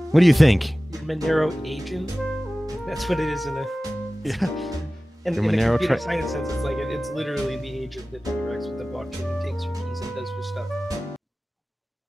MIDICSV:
0, 0, Header, 1, 6, 480
1, 0, Start_track
1, 0, Tempo, 882353
1, 657, Time_signature, 4, 2, 24, 8
1, 6072, End_track
2, 0, Start_track
2, 0, Title_t, "Flugelhorn"
2, 0, Program_c, 0, 56
2, 0, Note_on_c, 0, 65, 72
2, 62, Note_on_c, 0, 67, 58
2, 70, Note_off_c, 0, 65, 0
2, 310, Note_off_c, 0, 67, 0
2, 1181, Note_on_c, 0, 72, 92
2, 1339, Note_on_c, 0, 68, 71
2, 1347, Note_off_c, 0, 72, 0
2, 1505, Note_on_c, 0, 70, 88
2, 1513, Note_off_c, 0, 68, 0
2, 1974, Note_on_c, 0, 72, 76
2, 1982, Note_off_c, 0, 70, 0
2, 2221, Note_off_c, 0, 72, 0
2, 3093, Note_on_c, 0, 74, 89
2, 3257, Note_on_c, 0, 70, 78
2, 3265, Note_off_c, 0, 74, 0
2, 3418, Note_on_c, 0, 72, 85
2, 3426, Note_off_c, 0, 70, 0
2, 3890, Note_on_c, 0, 74, 72
2, 3898, Note_off_c, 0, 72, 0
2, 4139, Note_off_c, 0, 74, 0
2, 5014, Note_on_c, 0, 74, 73
2, 5173, Note_on_c, 0, 70, 69
2, 5181, Note_off_c, 0, 74, 0
2, 5332, Note_on_c, 0, 71, 79
2, 5340, Note_off_c, 0, 70, 0
2, 5793, Note_off_c, 0, 71, 0
2, 5816, Note_on_c, 0, 74, 70
2, 5967, Note_off_c, 0, 74, 0
2, 6072, End_track
3, 0, Start_track
3, 0, Title_t, "Grand piano"
3, 0, Program_c, 1, 0
3, 0, Control_c, 1, 64, 127
3, 0, Note_on_c, 1, 58, 56
3, 0, Note_on_c, 1, 60, 54
3, 0, Note_on_c, 1, 62, 59
3, 0, Note_on_c, 1, 63, 59
3, 90, Note_off_c, 1, 58, 0
3, 91, Note_off_c, 1, 60, 0
3, 91, Note_off_c, 1, 62, 0
3, 92, Note_off_c, 1, 63, 0
3, 663, Note_on_c, 1, 56, 58
3, 664, Control_c, 1, 64, 0
3, 664, Note_on_c, 1, 60, 56
3, 666, Note_on_c, 1, 63, 55
3, 666, Note_on_c, 1, 65, 55
3, 667, Note_on_c, 1, 67, 59
3, 751, Control_c, 1, 64, 127
3, 956, Note_off_c, 1, 56, 0
3, 956, Note_off_c, 1, 60, 0
3, 957, Note_off_c, 1, 63, 0
3, 957, Note_off_c, 1, 65, 0
3, 958, Note_off_c, 1, 67, 0
3, 1621, Control_c, 1, 64, 0
3, 1708, Control_c, 1, 64, 127
3, 2427, Note_on_c, 1, 58, 61
3, 2428, Note_on_c, 1, 62, 61
3, 2430, Note_on_c, 1, 63, 58
3, 2432, Note_on_c, 1, 67, 65
3, 2434, Note_on_c, 1, 65, 59
3, 2558, Note_off_c, 1, 58, 0
3, 2559, Note_off_c, 1, 62, 0
3, 2560, Note_off_c, 1, 63, 0
3, 2561, Note_off_c, 1, 67, 0
3, 2562, Note_off_c, 1, 65, 0
3, 2576, Control_c, 1, 64, 0
3, 2661, Control_c, 1, 64, 127
3, 3382, Note_on_c, 1, 58, 68
3, 3382, Note_on_c, 1, 62, 56
3, 3384, Note_on_c, 1, 63, 60
3, 3386, Note_on_c, 1, 65, 53
3, 3387, Note_on_c, 1, 67, 67
3, 3515, Note_off_c, 1, 58, 0
3, 3515, Note_off_c, 1, 62, 0
3, 3515, Note_off_c, 1, 63, 0
3, 3517, Note_off_c, 1, 65, 0
3, 3517, Note_off_c, 1, 67, 0
3, 4491, Note_on_c, 1, 56, 59
3, 4492, Note_on_c, 1, 60, 59
3, 4493, Note_on_c, 1, 62, 59
3, 4496, Control_c, 1, 64, 0
3, 4496, Note_on_c, 1, 65, 58
3, 4501, Note_on_c, 1, 68, 70
3, 4604, Control_c, 1, 64, 127
3, 4788, Note_off_c, 1, 56, 0
3, 4788, Note_off_c, 1, 60, 0
3, 4789, Note_off_c, 1, 62, 0
3, 4790, Note_off_c, 1, 65, 0
3, 4793, Note_off_c, 1, 68, 0
3, 5456, Control_c, 1, 64, 0
3, 5542, Control_c, 1, 64, 127
3, 5940, Note_on_c, 1, 55, 52
3, 5943, Note_on_c, 1, 59, 47
3, 5944, Note_on_c, 1, 62, 54
3, 5944, Note_on_c, 1, 65, 54
3, 5947, Note_on_c, 1, 67, 52
3, 6072, Note_off_c, 1, 55, 0
3, 6072, Note_off_c, 1, 59, 0
3, 6072, Note_off_c, 1, 62, 0
3, 6072, Note_off_c, 1, 65, 0
3, 6072, Note_off_c, 1, 67, 0
3, 6072, End_track
4, 0, Start_track
4, 0, Title_t, "Upright bass"
4, 0, Program_c, 2, 32
4, 0, Note_on_c, 2, 39, 77
4, 166, Note_off_c, 2, 39, 0
4, 188, Note_on_c, 2, 38, 88
4, 648, Note_off_c, 2, 38, 0
4, 657, Note_on_c, 2, 36, 71
4, 1121, Note_off_c, 2, 36, 0
4, 1136, Note_on_c, 2, 31, 96
4, 1600, Note_off_c, 2, 31, 0
4, 1616, Note_on_c, 2, 34, 88
4, 1922, Note_off_c, 2, 34, 0
4, 2092, Note_on_c, 2, 32, 96
4, 2555, Note_off_c, 2, 32, 0
4, 2571, Note_on_c, 2, 39, 74
4, 3035, Note_off_c, 2, 39, 0
4, 3048, Note_on_c, 2, 38, 88
4, 3513, Note_off_c, 2, 38, 0
4, 3532, Note_on_c, 2, 36, 82
4, 3838, Note_off_c, 2, 36, 0
4, 4007, Note_on_c, 2, 34, 89
4, 4474, Note_off_c, 2, 34, 0
4, 4486, Note_on_c, 2, 38, 76
4, 4954, Note_off_c, 2, 38, 0
4, 4967, Note_on_c, 2, 41, 88
4, 5435, Note_off_c, 2, 41, 0
4, 5449, Note_on_c, 2, 43, 80
4, 5919, Note_off_c, 2, 43, 0
4, 5932, Note_on_c, 2, 50, 83
4, 6072, Note_off_c, 2, 50, 0
4, 6072, End_track
5, 0, Start_track
5, 0, Title_t, "Muted upright bass strokes"
5, 1944, Note_on_c, 9, 29, 39
5, 1998, Note_off_c, 9, 29, 0
5, 3860, Note_on_c, 9, 29, 36
5, 3914, Note_off_c, 9, 29, 0
5, 6072, End_track
6, 0, Start_track
6, 0, Title_t, "Drums"
6, 171, Note_on_c, 9, 38, 52
6, 171, Note_on_c, 9, 44, 46
6, 225, Note_off_c, 9, 38, 0
6, 225, Note_off_c, 9, 44, 0
6, 503, Note_on_c, 9, 38, 35
6, 557, Note_off_c, 9, 38, 0
6, 655, Note_on_c, 9, 25, 38
6, 655, Note_on_c, 9, 38, 41
6, 710, Note_off_c, 9, 38, 0
6, 815, Note_on_c, 9, 38, 27
6, 869, Note_off_c, 9, 38, 0
6, 972, Note_on_c, 9, 38, 36
6, 1026, Note_off_c, 9, 38, 0
6, 1131, Note_on_c, 9, 38, 54
6, 1131, Note_on_c, 9, 44, 55
6, 1185, Note_off_c, 9, 38, 0
6, 1185, Note_off_c, 9, 44, 0
6, 1460, Note_on_c, 9, 38, 34
6, 1514, Note_off_c, 9, 38, 0
6, 1608, Note_off_c, 9, 25, 0
6, 1608, Note_on_c, 9, 25, 51
6, 1608, Note_on_c, 9, 38, 43
6, 1662, Note_off_c, 9, 38, 0
6, 2089, Note_on_c, 9, 38, 61
6, 2089, Note_on_c, 9, 44, 54
6, 2143, Note_off_c, 9, 38, 0
6, 2143, Note_off_c, 9, 44, 0
6, 2417, Note_on_c, 9, 38, 32
6, 2472, Note_off_c, 9, 38, 0
6, 2564, Note_off_c, 9, 25, 0
6, 2564, Note_on_c, 9, 25, 49
6, 2564, Note_on_c, 9, 38, 41
6, 2619, Note_off_c, 9, 38, 0
6, 2895, Note_on_c, 9, 38, 28
6, 2950, Note_off_c, 9, 38, 0
6, 3043, Note_on_c, 9, 38, 51
6, 3043, Note_on_c, 9, 44, 46
6, 3098, Note_off_c, 9, 38, 0
6, 3098, Note_off_c, 9, 44, 0
6, 3375, Note_on_c, 9, 36, 51
6, 3375, Note_on_c, 9, 38, 34
6, 3429, Note_off_c, 9, 38, 0
6, 3430, Note_off_c, 9, 36, 0
6, 3528, Note_off_c, 9, 25, 0
6, 3528, Note_on_c, 9, 25, 48
6, 3528, Note_on_c, 9, 38, 46
6, 3582, Note_off_c, 9, 38, 0
6, 4007, Note_on_c, 9, 38, 60
6, 4007, Note_on_c, 9, 44, 58
6, 4061, Note_off_c, 9, 38, 0
6, 4061, Note_off_c, 9, 44, 0
6, 4338, Note_on_c, 9, 38, 35
6, 4393, Note_off_c, 9, 38, 0
6, 4486, Note_off_c, 9, 25, 0
6, 4486, Note_on_c, 9, 25, 41
6, 4486, Note_on_c, 9, 38, 41
6, 4541, Note_off_c, 9, 38, 0
6, 4966, Note_on_c, 9, 38, 54
6, 4966, Note_on_c, 9, 44, 56
6, 5020, Note_off_c, 9, 38, 0
6, 5020, Note_off_c, 9, 44, 0
6, 5300, Note_on_c, 9, 38, 36
6, 5354, Note_off_c, 9, 38, 0
6, 5448, Note_off_c, 9, 25, 0
6, 5448, Note_on_c, 9, 25, 52
6, 5448, Note_on_c, 9, 38, 49
6, 5502, Note_off_c, 9, 38, 0
6, 5931, Note_on_c, 9, 38, 64
6, 5931, Note_on_c, 9, 44, 53
6, 5986, Note_off_c, 9, 38, 0
6, 5986, Note_off_c, 9, 44, 0
6, 6072, Note_off_c, 9, 25, 0
6, 6072, End_track
0, 0, End_of_file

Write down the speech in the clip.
What do you think? Your Monero agent. That's what it is in a Yeah. In, Your in a Monero computer tri- science sense. It's like it, it's literally the agent that interacts with the blockchain and takes your keys and does your stuff.